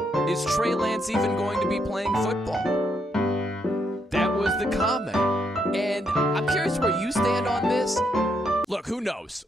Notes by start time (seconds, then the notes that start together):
Already playing: A#4 A#5
0.13 D3 F#4 C5 A5 C6
0.46 D5 D6
0.65 F#3 C4 E4
0.79 C5 C6
1.14 G2 B3 B4 G5 B5
1.55 C5 C6
1.64 G3 B3 D4
2.05 B5
2.13 A2 A4 F#5 A5
2.54 F#5
2.64 F#3 C4 D4 A4 D5
3.14 G2 B3
3.64 G3 B3 D4
4.14 D2 F#3 D5 A5 D6
4.46 F#5 F#6
4.64 A3 C4 D4
4.80 E5 E6
5.14 G2 B3 D5 B5 D6
5.56 E5 E6
5.65 G3 B3 D4
6.06 D6
6.15 D3 F#4 E5 C6 E6
6.48 F#5 F#6
6.65 E3 C4 D4
6.82 E5 E6
7.15 G2 B3 D5 B5 D6
7.47 F#5
7.55 G5
7.63 G3 B3 D4 A4 A5
7.96 B4 B5
8.13 D2 F#3 C5 A5 C6
8.46 D5 D6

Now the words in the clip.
is trey lance even going to be playing football? That was the comment. And i'm curious where you stand on this. Look who knows?